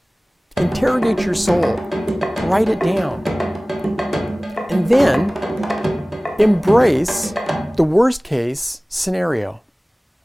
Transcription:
0.57 bombo rim soft
0.57 bombo low medium
0.57 cowbell medium
0.57 djembe slap medium
0.57 djembe bass medium
0.57 low conga medium
0.72 djembe slap medium
0.72 djembe tone medium
0.72 high conga soft
0.87 cowbell soft
0.87 djembe slap medium
1.02 bombo rim medium
1.02 djembe slap medium
1.02 djembe tone medium
1.18 bombo rim soft
1.18 cowbell soft
1.18 high conga medium
1.18 djembe bass medium
1.32 djembe slap soft
1.32 djembe tone medium
1.47 bombo low medium
1.47 cowbell soft
1.47 djembe slap medium
1.47 djembe bass medium
1.47 low conga medium
1.63 bombo rim medium
1.63 cowbell soft
1.63 djembe slap medium
1.63 high conga medium
1.78 djembe slap medium
1.78 high conga soft
1.92 cowbell soft
1.92 djembe slap medium
1.92 djembe tone medium
2.07 bombo rim soft
2.07 high conga medium
2.07 djembe bass medium
2.21 bombo rim medium
2.21 cowbell soft
2.21 djembe tone medium
2.36 bombo rim soft
2.36 bombo low medium
2.36 cowbell medium
2.36 djembe slap medium
2.36 djembe bass medium
2.36 low conga medium
2.52 djembe slap medium
2.52 djembe tone medium
2.52 high conga medium
2.66 cowbell soft
2.66 djembe slap medium
2.81 bombo rim medium
2.81 djembe slap medium
2.81 djembe tone medium
2.96 bombo rim soft
2.96 cowbell soft
2.96 high conga medium
2.96 djembe bass medium
3.11 djembe slap soft
3.11 djembe tone medium
3.25 bombo low medium
3.25 cowbell soft
3.25 djembe slap medium
3.25 low conga medium
3.25 djembe bass medium
3.40 bombo rim medium
3.40 cowbell soft
3.40 djembe slap medium
3.40 high conga medium
3.55 djembe slap medium
3.55 high conga soft
3.69 cowbell soft
3.69 djembe slap medium
3.69 djembe tone soft
3.69 djembe tone medium
3.84 bombo rim soft
3.84 high conga medium
3.84 djembe bass medium
3.98 bombo rim medium
3.98 cowbell soft
3.98 djembe tone medium
4.13 bombo rim soft
4.13 bombo low medium
4.13 cowbell medium
4.13 djembe slap medium
4.13 djembe bass medium
4.13 low conga medium
4.28 high conga medium
4.28 djembe tone medium
4.43 cowbell soft
4.56 bombo rim medium
4.56 djembe slap soft
4.72 bombo rim soft
4.72 cowbell soft
4.72 high conga medium
4.85 djembe slap soft
4.85 djembe tone medium
4.93 djembe slap medium
4.99 bombo low loud
4.99 cowbell soft
4.99 djembe slap medium
4.99 djembe bass medium
4.99 low conga medium
5.07 djembe slap medium
5.14 bombo rim medium
5.14 cowbell soft
5.14 djembe tone medium
5.14 high conga medium
5.29 djembe slap medium
5.29 high conga soft
5.36 djembe slap medium
5.42 cowbell soft
5.42 djembe slap medium
5.42 djembe tone soft
5.50 djembe tone medium
5.57 high conga medium
5.63 djembe slap medium
5.70 bombo rim medium
5.70 cowbell soft
5.70 djembe slap medium
5.78 djembe slap medium
5.84 bombo rim soft
5.84 bombo low loud
5.84 cowbell medium
5.84 djembe slap medium
5.84 djembe tone loud
5.84 low conga medium
5.84 djembe bass medium
5.99 bombo rim soft
6.12 bombo rim soft
6.12 cowbell soft
6.12 djembe slap soft
6.12 djembe tone medium
6.25 bombo rim medium
6.25 djembe slap soft
6.40 cowbell soft
6.40 djembe tone medium
6.40 high conga medium
6.54 bombo rim soft
6.54 djembe slap soft
6.54 high conga soft
6.54 djembe tone medium
6.67 bombo rim soft
6.67 bombo low loud
6.67 cowbell soft
6.67 djembe slap medium
6.67 djembe tone loud
6.67 low conga medium
6.67 djembe bass medium
6.81 cowbell soft
6.81 djembe tone loud
6.96 bombo rim soft
7.08 bombo rim soft
7.08 cowbell soft
7.08 djembe slap loud
7.10 djembe slap soft
7.10 djembe tone soft
7.23 high conga medium
7.36 bombo rim medium
7.36 cowbell soft
7.49 bombo low medium
7.49 cowbell medium
7.49 djembe slap loud
7.49 low conga medium
7.49 djembe bass medium

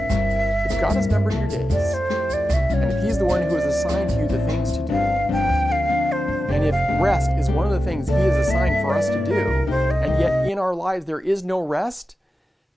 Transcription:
0.00 1.47 E5 medium
0.10 0.86 G1 medium
0.10 0.88 G3 medium
0.10 0.50 C4 soft
0.10 0.50 E4 medium
0.10 0.50 A#4 medium
0.10 kick medium
0.10 cross-stick medium
0.10 closed hi-hat medium
0.10 shaker medium
0.30 closed hi-hat soft
0.30 shaker soft
0.50 closed hi-hat soft
0.70 1.27 C4 medium
0.70 1.27 E4 medium
0.70 1.27 A#4 medium
0.70 kick soft
0.70 cross-stick medium
0.70 closed hi-hat soft
0.70 shaker medium
0.90 1.08 G2 medium
0.90 1.28 G3 medium
0.90 kick soft
0.90 closed hi-hat soft
0.90 shaker medium
1.10 1.29 G2 medium
1.10 closed hi-hat soft
1.10 shaker soft
1.30 1.49 C2 medium
1.30 1.68 A#3 soft
1.30 1.68 E4 medium
1.30 1.69 A4 medium
1.30 cross-stick medium
1.30 closed hi-hat soft
1.50 1.68 C2 medium
1.50 kick soft
1.50 closed hi-hat soft
1.50 shaker medium
1.70 2.46 F2 medium
1.70 2.48 F3 medium
1.70 1.96 A3 medium
1.70 1.96 E4 medium
1.70 1.96 G4 medium
1.70 1.95 D5 medium
1.70 kick medium
1.70 closed hi-hat medium
1.70 shaker medium
1.90 2.35 C5 medium
1.90 closed hi-hat soft
1.90 shaker soft
2.10 2.66 A3 medium
2.10 2.67 E4 medium
2.10 2.67 G4 medium
2.10 cross-stick soft
2.10 closed hi-hat soft
2.30 2.55 D5 medium
2.30 kick soft
2.30 closed hi-hat soft
2.30 shaker medium
2.49 2.68 C2 medium
2.49 2.88 C3 soft
2.49 kick soft
2.49 cross-stick medium
2.49 closed hi-hat soft
2.49 shaker medium
2.54 2.75 E5 medium
2.70 2.88 C2 medium
2.70 3.27 G3 medium
2.70 3.27 C#4 soft
2.70 3.27 F4 medium
2.70 3.15 C#5 medium
2.70 closed hi-hat soft
2.70 shaker soft
2.89 3.08 A1 medium
2.89 closed hi-hat soft
3.09 3.28 A1 medium
3.09 kick soft
3.09 closed hi-hat soft
3.09 shaker medium
3.13 4.51 D5 medium
3.29 4.05 D2 medium
3.29 4.08 D3 soft
3.29 3.86 F3 soft
3.29 3.86 C4 medium
3.29 3.87 E4 medium
3.29 kick medium
3.29 cross-stick medium
3.29 closed hi-hat medium
3.29 shaker medium
3.49 closed hi-hat soft
3.49 shaker soft
3.69 closed hi-hat soft
3.89 4.26 F3 medium
3.89 4.26 C4 medium
3.89 4.27 E4 medium
3.89 kick soft
3.89 cross-stick medium
3.89 closed hi-hat soft
3.89 shaker medium
4.09 4.28 A1 medium
4.09 4.87 A2 medium
4.09 kick soft
4.09 closed hi-hat soft
4.09 shaker medium
4.29 4.66 A1 medium
4.29 4.86 F3 medium
4.29 4.86 C4 medium
4.29 4.86 E4 medium
4.29 closed hi-hat soft
4.29 shaker soft
4.49 cross-stick medium
4.49 closed hi-hat soft
4.69 4.87 D2 medium
4.69 kick soft
4.69 closed hi-hat soft
4.69 shaker medium
4.89 5.26 G1 medium
4.89 5.67 G2 soft
4.89 5.15 F3 soft
4.89 5.15 C4 soft
4.89 5.15 D4 medium
4.89 5.28 F5 medium
5.29 5.47 G1 medium
5.29 5.86 F3 medium
5.29 5.86 C4 medium
5.29 5.86 D4 medium
5.29 5.73 G5 loud
5.49 6.25 D2 medium
5.69 6.47 D3 medium
5.69 6.13 F5 medium
5.89 6.45 F3 medium
5.89 6.46 C4 medium
5.89 6.46 D4 medium
6.12 6.53 C5 medium
6.28 6.47 G1 medium
6.49 6.86 F1 medium
6.49 7.26 F3 medium
6.49 6.74 A3 medium
6.49 6.74 D4 medium
6.49 6.75 G4 medium
6.49 6.70 D5 medium
6.72 7.46 F5 medium
6.88 7.07 F1 medium
6.88 7.28 A3 medium
6.88 7.28 D4 medium
6.88 7.28 G4 medium
7.08 7.84 C2 medium
7.28 8.06 C3 medium
7.48 8.05 A3 medium
7.48 8.05 D4 medium
7.48 8.05 G4 medium
7.88 8.06 F1 medium
8.07 8.45 C2 medium
8.07 8.86 C3 medium
8.07 8.44 A#3 medium
8.07 8.45 E4 soft
8.07 8.45 A4 medium
8.07 8.52 D5 medium
8.47 8.66 C2 medium
8.47 9.04 A#3 medium
8.47 9.04 E4 medium
8.47 9.04 A4 medium
8.47 8.91 E5 medium
8.67 9.43 G2 medium
8.87 9.65 G2 medium
8.87 9.32 D5 medium
9.07 9.64 A#3 medium
9.07 9.64 E4 medium
9.31 9.69 A#4 medium
9.47 9.66 C2 medium
9.67 10.04 C2 medium
9.67 10.45 C3 medium
9.67 9.93 A3 medium
9.67 9.93 D#4 soft
9.67 9.93 G4 medium
9.71 9.92 C5 medium
9.91 10.49 D#5 medium
10.07 10.26 C2 medium
10.07 10.49 A3 medium
10.07 10.49 D#4 medium
10.07 10.49 G4 medium
10.27 10.49 C2 medium

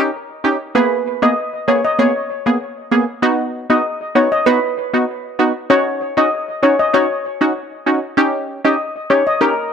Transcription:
0.00 0.10 C#4 medium
0.00 0.10 D#4 medium
0.00 0.11 G4 medium
0.44 0.57 C#4 medium
0.44 0.57 D#4 medium
0.44 0.57 G4 medium
0.75 1.18 A#3 medium
0.75 1.19 B3 medium
0.75 1.19 G#4 loud
0.75 0.89 B4 loud
1.22 1.34 A#3 medium
1.22 1.34 B3 medium
1.22 1.34 G#4 medium
1.22 1.34 D#5 medium
1.68 1.81 A#3 medium
1.68 1.81 B3 medium
1.68 1.81 G#4 medium
1.68 1.81 C#5 medium
1.85 1.96 D#5 medium
1.99 2.12 A#3 medium
1.99 2.12 B3 medium
1.99 2.12 G#4 loud
1.99 2.44 C#5 medium
2.46 2.58 A#3 medium
2.46 2.58 B3 medium
2.46 2.58 G#4 medium
2.91 3.05 A#3 medium
2.91 3.05 B3 medium
2.91 3.05 G#4 medium
3.22 3.66 B3 loud
3.22 3.66 D#4 medium
3.22 3.66 F#4 loud
3.70 3.81 B3 medium
3.70 3.81 D#4 medium
3.70 3.82 F#4 medium
3.70 3.82 D#5 medium
4.15 4.28 B3 medium
4.15 4.28 D#4 medium
4.15 4.29 F#4 medium
4.15 4.29 C#5 medium
4.32 4.44 D#5 medium
4.46 4.59 B3 medium
4.46 4.59 D#4 medium
4.46 4.60 F#4 loud
4.46 4.91 B4 loud
4.94 5.05 B3 medium
4.94 5.05 D#4 medium
4.94 5.05 F#4 medium
5.39 5.52 B3 medium
5.39 5.52 D#4 medium
5.39 5.52 F#4 medium
5.70 6.13 C#4 loud
5.70 6.14 D#4 medium
5.70 6.14 F#4 loud
5.70 5.83 C#5 loud
6.17 6.29 C#4 medium
6.17 6.29 D#4 medium
6.17 6.29 F#4 medium
6.17 6.29 D#5 medium
6.63 6.76 C#4 medium
6.63 6.76 D#4 medium
6.63 6.76 F#4 medium
6.63 6.76 C#5 medium
6.79 6.91 D#5 medium
6.94 7.07 C#4 medium
6.94 7.07 D#4 medium
6.94 7.07 F#4 loud
6.94 7.38 C#5 loud
7.41 7.53 C#4 medium
7.41 7.53 D#4 medium
7.41 7.53 F#4 medium
7.86 7.99 C#4 medium
7.86 8.00 D#4 medium
7.86 8.00 F#4 medium
8.17 8.61 C#4 loud
8.17 8.61 D#4 medium
8.17 8.61 G4 loud
8.65 8.76 C#4 medium
8.65 8.76 D#4 medium
8.65 8.77 G4 medium
8.65 8.77 D#5 medium
9.10 9.23 C#4 medium
9.10 9.23 D#4 medium
9.10 9.23 G4 medium
9.10 9.24 C#5 medium
9.27 9.39 D#5 medium
9.41 9.54 C#4 medium
9.41 9.54 D#4 medium
9.41 9.54 G4 loud
9.41 9.72 A#4 loud

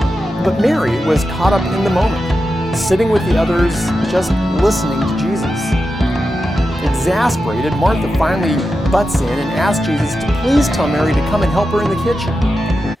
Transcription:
0.00 1.12 A1 medium
0.00 9.14 A1 medium
0.00 9.14 A2 medium
0.00 1.16 A2 loud
0.00 0.29 A4 loud
0.00 kick loud
0.00 floor tom medium
0.43 floor tom medium
0.43 high conga medium
0.60 0.74 F#5 loud
0.74 0.88 E5 medium
0.87 1.02 B4 medium
0.87 floor tom medium
0.87 mid tom medium
0.87 high conga medium
0.87 low conga medium
1.03 1.17 F#5 loud
1.16 1.43 E2 medium
1.16 1.44 E3 loud
1.16 1.30 E5 medium
1.16 kick loud
1.31 1.45 B4 medium
1.45 1.98 B1 loud
1.45 2.01 B2 loud
1.45 1.59 F#5 medium
1.45 kick loud
1.45 mid tom medium
1.58 1.75 E5 medium
1.58 floor tom medium
1.72 high conga medium
1.77 1.89 B4 loud
1.86 2.03 F#5 loud
1.86 floor tom medium
2.01 3.26 E2 medium
2.01 3.30 E3 medium
2.01 2.16 E5 loud
2.01 kick loud
2.01 low conga medium
2.16 2.31 B4 loud
2.16 high conga medium
2.30 2.86 A4 loud
2.30 kick loud
2.30 floor tom loud
2.73 floor tom medium
2.73 mid tom medium
2.73 high conga medium
3.15 3.30 A5 loud
3.15 floor tom medium
3.15 mid tom medium
3.15 low conga medium
3.30 3.57 A1 medium
3.30 3.58 A2 loud
3.30 3.47 F#5 loud
3.30 kick loud
3.47 3.60 E5 medium
3.58 3.72 F#2 medium
3.58 3.72 F#3 loud
3.58 3.73 A5 loud
3.58 kick medium
3.73 4.26 A1 medium
3.73 4.29 A2 loud
3.73 3.89 F#5 medium
3.88 4.02 E5 medium
3.88 floor tom medium
4.01 4.15 A5 loud
4.01 snare medium
4.01 high conga medium
4.15 4.28 F#5 medium
4.15 floor tom medium
4.28 4.57 F#2 loud
4.28 4.57 F#3 loud
4.28 4.55 E5 medium
4.28 kick loud
4.28 low conga medium
4.44 high conga medium
4.57 5.69 A1 medium
4.57 5.71 A2 loud
4.57 5.13 E5 loud
4.57 kick loud
4.57 floor tom medium
5.01 floor tom medium
5.01 high conga medium
5.43 6.54 G5 loud
5.43 floor tom medium
5.43 mid tom medium
5.43 high conga medium
5.43 low conga medium
5.72 5.99 E2 medium
5.72 6.00 E3 loud
5.72 kick loud
6.00 6.54 B1 loud
6.00 6.57 B2 loud
6.00 kick loud
6.00 mid tom medium
6.15 floor tom medium
6.29 high conga medium
6.43 floor tom medium
6.56 7.82 E2 medium
6.56 7.85 E3 loud
6.56 6.71 E5 loud
6.56 kick loud
6.56 low conga medium
6.72 6.85 C5 medium
6.72 high conga medium
6.86 7.97 A4 loud
6.86 kick loud
6.86 floor tom medium
6.86 low conga medium
7.29 floor tom medium
7.29 mid tom medium
7.29 high conga medium
7.72 floor tom medium
7.72 mid tom medium
7.72 high conga medium
7.72 low conga medium
7.86 8.12 A1 loud
7.86 8.14 A2 loud
7.86 kick loud
8.01 low conga medium
8.14 8.28 F#2 medium
8.14 8.28 F#3 loud
8.14 kick loud
8.28 8.82 A1 medium
8.28 8.85 A2 loud
8.43 floor tom loud
8.56 snare medium
8.56 high conga medium
8.72 floor tom medium
8.85 9.12 F#2 medium
8.85 9.13 F#3 loud
8.85 kick loud
8.85 high conga medium
8.85 low conga medium
9.01 high conga medium
9.14 10.24 A1 medium
9.14 12.96 A1 medium
9.14 10.27 A2 loud
9.14 12.96 A2 medium
9.14 kick loud
9.14 floor tom medium
9.28 9.42 C6 loud
9.43 9.57 A5 medium
9.56 9.71 C6 medium
9.56 floor tom medium
9.56 high conga medium
9.71 9.85 A5 medium
9.85 9.98 G5 medium
9.99 10.13 A5 loud
9.99 floor tom medium
9.99 mid tom medium
9.99 high conga medium
9.99 low conga medium
10.13 10.28 G5 loud
10.28 10.55 E2 medium
10.28 10.56 E3 loud
10.28 10.43 E5 medium
10.28 kick loud
10.43 10.55 G5 loud
10.55 11.10 B1 loud
10.55 11.12 B2 loud
10.55 10.70 E5 medium
10.55 kick loud
10.55 mid tom medium
10.71 10.85 C5 loud
10.71 floor tom loud
10.84 11.12 E5 loud
10.84 high conga medium
11.00 floor tom medium
11.13 12.38 E2 loud
11.13 12.41 E3 loud
11.13 12.24 C#5 loud
11.13 kick loud
11.13 low conga medium
11.27 high conga medium
11.42 kick loud
11.42 floor tom loud
11.84 floor tom medium
11.84 mid tom medium
11.84 high conga medium
12.27 floor tom medium
12.27 mid tom medium
12.27 low conga medium
12.41 12.68 A1 loud
12.41 12.69 A2 loud
12.41 kick loud
12.57 12.96 A5 loud
12.69 12.83 F#2 medium
12.69 12.83 F#3 loud
12.69 kick loud
12.84 12.96 A1 medium
12.84 12.96 A2 loud

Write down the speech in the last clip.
But Mary was caught up in the moment, sitting with the others, just listening to Jesus. Exasperated, Martha finally butts in and asks Jesus to please tell Mary to come and help her in the kitchen.